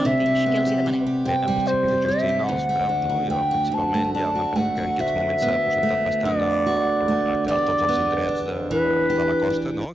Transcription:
<<
  \new Staff \with { instrumentName = "Flute" } { \time 6/8 \key d \mixolydian \tempo 4. = 49 e''4 r8 g''8 c''8 e''8 | fis''4 g''8 a''8 a''8 fis''8 | e''4. d''4. | d''4 r8 b'4 r8 | }
  \new Staff \with { instrumentName = "Steel-string acoustic guitar" } { \time 6/8 \key d \mixolydian c16 g16 b16 g'16 g16 g'16 c16 g8 g'16 g16 g'16 | d,16 a16 d'16 fis'16 a16 fis'16 d,16 a16 d'16 fis'16 a16 fis'16 | <d, fis'>8 b8 a8 d8 fis'8 a8 | <e, g'>8 b8 d'8 e8 g'8 d'8 | }
>>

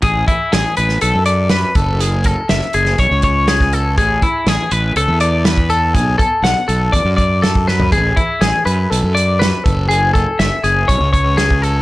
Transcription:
<<
  \new Staff \with { instrumentName = "Clean electric guitar" } { \time 4/4 \key a \major \tempo 4 = 122 gis'8 e'8 gis'8 b'8 a'8 d''8 b'8 a'8 | gis'8 a'8 e''8 gis'8 cis''8 cis''8 gis'8 a'8 | gis'8 e'8 gis'8 b'8 a'8 d''8 b'8 a'8 | gis'8 a'8 fis''8 a'8 d''8 d''8 a'8 b'8 |
gis'8 e'8 gis'8 b'8 a'8 d''8 b'8 a'8 | gis'8 a'8 e''8 gis'8 cis''8 cis''8 gis'8 a'8 | }
  \new Staff \with { instrumentName = "Fingered electric bass" } { \clef bass \time 4/4 \key a \major a,,8 r8 a,,16 r16 a,,8 b,,16 fis,4~ fis,16 fis,,8~ | fis,,4 fis,,16 r16 fis,,8 b,,16 cis,4.~ cis,16 | a,,8 r8 a,,16 r16 a,,8 cis,16 e,4.~ e,16 | b,,8 r8 b,,16 r16 b,,8 e,16 fis,4.~ fis,16 |
a,,8 r8 a,,16 r16 fis,8 b,,16 fis,4~ fis,16 fis,,8~ | fis,,4 fis,,16 r16 fis,,8 b,,16 cis,4.~ cis,16 | }
  \new DrumStaff \with { instrumentName = "Drums" } \drummode { \time 4/4 <hh bd>8 <hh bd>8 <hh sn>8 hh16 sn16 hh8 hh8 <hh sn>8 <hh bd>8 | hh8 <hh bd>8 <hh sn>16 sn16 hh16 sn16 <hh bd>8 <hh bd>8 <hh sn>16 <bd sn>16 hh8 | <hh bd>8 <hh bd>8 <hh sn>8 hh8 hh8 hh8 <hh sn>16 bd16 hh8 | <hh bd>8 <hh bd>8 <hh sn>8 hh8 <hh bd>8 <hh bd>8 <hh sn>16 bd16 sn16 tomfh16 |
<hh bd>8 <hh bd>8 <hh sn>8 hh8 hh8 hh8 <hh sn>8 <hh bd>8 | hh8 <hh bd>8 <hh sn>8 hh8 <hh bd>8 <hh bd>8 <hh sn>16 bd16 hh8 | }
>>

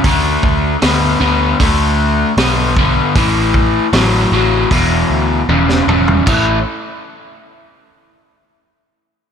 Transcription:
<<
  \new Staff \with { instrumentName = "Overdriven electric guitar" } { \clef bass \time 4/4 \key a \major \tempo 4 = 77 <d a>4 <d b>8 <d b>8 <d a>4 <d b>8 <d b>8 | <a, e>4 <a, fis>8 <a, fis>8 <e, b,>4 <e, cis>8 <e, cis>8 | <a, e a>8 r2. r8 | }
  \new Staff \with { instrumentName = "Picked electric bass" } { \clef bass \time 4/4 \key a \major d,8 d,8 d,8 d,8 d,4 b,,4 | a,,4 a,,8 a,,8 e,,8 d,8 e,,8 e,,8 | a,,8 r2. r8 | }
  \new DrumStaff \with { instrumentName = "Drums" } \drummode { \time 4/4 <hho bd>8 bd8 <hho sn>4 <hho bd>4 <hho sn>8 bd8 | <hho bd>8 bd8 <hho sn>4 <hho bd>4 tommh16 sn16 toml16 tomfh16 | <cymc bd>4 r4 r4 r4 | }
>>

